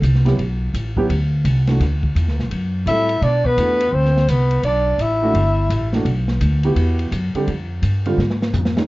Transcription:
0.02 C2, hi-hat pedal, ride
0.15 snare
0.25 F#3 B3 E4 G4, snare, ride
0.38 B1, ride
0.74 A1, hi-hat pedal, ride
0.97 F#3 B3 E4 G4, kick
1.09 D2, ride
1.44 C2, hi-hat pedal, ride
1.67 E3 A3 D4 F#4, snare, ride
1.80 D2, snare, ride
2.03 kick
2.15 E2, hi-hat pedal, ride
2.27 D2, snare
2.39 B1, snare
2.50 F#2, ride
2.86 A2 G3 C4 E4 F#4 A4 E5, hi-hat pedal, ride
3.09 ride
3.21 B2 D4 D5, ride
3.45 B3 B4, kick
3.57 E2 E3 A3 D4 F#4, hi-hat pedal, ride
3.80 ride
3.92 D2 C4 C5
4.05 snare
4.17 snare
4.28 C2 B3 B4, hi-hat pedal, ride
4.51 ride
4.63 B1 D4 D5, ride
4.98 A1 E4 E5, hi-hat pedal, ride
5.22 E3 A3 D4 F#4
5.34 G1, ride
5.70 A1, hi-hat pedal, ride
5.93 E3 A3 D4 F#4, snare
6.05 B1, ride
6.28 snare
6.41 D2, hi-hat pedal, ride
6.63 B3 E4 F#4 G4, ride
6.76 E2, ride
6.99 ride
7.11 F#2, hi-hat pedal, ride
7.34 D3 G3 C4 G4, muted upright bass stroke, ride
7.47 F2, ride
7.82 G2, hi-hat pedal, ride
8.06 D3 G3 C4 F4, ride
8.18 G#2, snare
8.31 snare
8.42 snare
8.53 F2, floor tom, hi-hat pedal
8.65 snare
8.76 D#3 G#3 C#4 D#4, snare

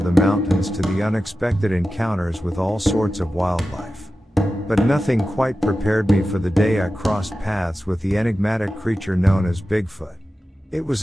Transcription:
0.01 kendang slap
0.17 kendang slap, kendang high, kendang low
0.51 kendang slap, kendang high, kendang low
0.67 kendang slap
0.83 kendang low
1.01 kendang slap
1.51 kendang low
1.85 kendang slap
2.01 kendang slap
2.34 kendang slap
2.52 kendang slap
2.69 kendang slap
2.86 kendang slap, kendang high, kendang low
3.22 kendang slap
3.40 kendang slap
3.59 kendang low
3.79 kendang slap
4.37 kendang high, kendang low
4.78 kendang slap, kendang high, kendang low
4.99 kendang slap
5.19 kendang high
5.41 kendang slap
5.63 kendang slap, kendang high
5.86 kendang slap
6.09 kendang slap, kendang high, kendang low
6.56 kendang slap, kendang high, kendang low
6.81 kendang slap
7.05 kendang low
7.32 kendang slap
8.11 kendang slap, kendang low
8.67 kendang slap
8.97 kendang slap
9.27 kendang low

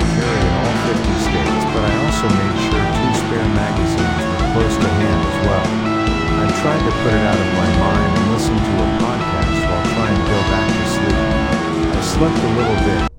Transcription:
0.00 A1 A2 E3, kick, crash
0.21 C2 C3 G3 C4, crash
0.41 kick, crash
0.63 A1 A2 E3 A3, snare
0.74 snare
0.84 snare
0.95 snare
1.04 C#2 A2 E3, kick, crash
1.25 A2 E3 G4, kick, open hi-hat
1.45 D2 A2 F#3 A4, snare, open hi-hat
1.67 A2 E3 C5, open hi-hat
1.77 kick
1.88 C#2 A2 E3 E5, kick, open hi-hat
2.08 A2 E3, muted fingered electric bass stroke, kick, open hi-hat
2.29 B1 A2 F#3, snare, open hi-hat
2.51 A2 E3, open hi-hat
2.56 C5
2.71 A1 A2 E3, kick, open hi-hat
2.75 G4
2.92 A2 E3 A4, kick, open hi-hat
3.13 G1 A2 F#3, snare, open hi-hat
3.34 A2 E3, open hi-hat
3.45 kick
3.55 A1 A2 E3, kick, open hi-hat
3.77 A2 E3, kick, open hi-hat
3.97 B1 A2 F#3 F#5, snare, open hi-hat
4.17 A2 E3 C#5, muted fingered electric bass stroke, open hi-hat
4.39 C#2 A2 E3 F#5, kick, open hi-hat
4.59 A2 E3 C#5, kick, open hi-hat
4.80 E2 A2 F#3 F#5, snare, open hi-hat
4.93 snare
5.00 A2 E3 C#5, open hi-hat
5.13 kick
5.23 G2 A2 E3 C#5, kick, open hi-hat
5.44 A2 E3, kick, open hi-hat
5.64 A2 F#3, snare, open hi-hat
5.85 A2 E3 E5, open hi-hat
6.07 E2 A2 E3, kick, open hi-hat
6.27 A2 E3, kick, open hi-hat
6.46 A2 F#3 E5, snare, open hi-hat
6.50 G2
6.69 A2 E3 C#5, open hi-hat
6.80 kick
6.90 A2 E3 C#5, kick, open hi-hat
7.10 A2 E3 C#5, kick, open hi-hat
7.32 F#2 A2 F#3, snare, open hi-hat
7.53 A2 E3, snare
7.64 snare
7.74 E2 A2 E3, kick, open hi-hat
7.95 A2 E3, kick, open hi-hat
8.16 D2 A2 F#3, snare, open hi-hat
8.36 A2 E3, open hi-hat
8.47 kick
8.57 C#2 A2 E3, kick, open hi-hat
8.78 A2 E3, kick, open hi-hat
8.99 A1 A2 F#3, snare, open hi-hat
9.19 A2 E3 E5, open hi-hat
9.42 E1 A2 E3, kick, open hi-hat
9.63 A2 E3, muted fingered electric bass stroke, kick, open hi-hat
9.84 C#2 A2 F#3 E5, snare, open hi-hat
9.96 snare
10.05 A2 E3 C#5, open hi-hat
10.16 kick
10.26 A1 A2 E3 C#5, kick, open hi-hat
10.47 A2 E3 C#5, muted fingered electric bass stroke, kick, open hi-hat
10.68 B1 A2 F#3, snare, open hi-hat
10.89 A2 E3, open hi-hat
11.10 C#2 A2 E3, kick, open hi-hat
11.31 A2 E3, kick, open hi-hat
11.51 E2 A2 F#3, snare, open hi-hat
11.73 A2 E3, open hi-hat
11.83 kick
11.93 F#2 A2 E3, kick, open hi-hat
12.14 A2 E3, kick, open hi-hat
12.26 snare
12.36 E2 A2 F#3, snare, open hi-hat
12.57 A2 E3 G5, open hi-hat
12.78 A2 E3, kick, open hi-hat
12.99 A2 E3 E5, muted fingered electric bass stroke, kick, open hi-hat

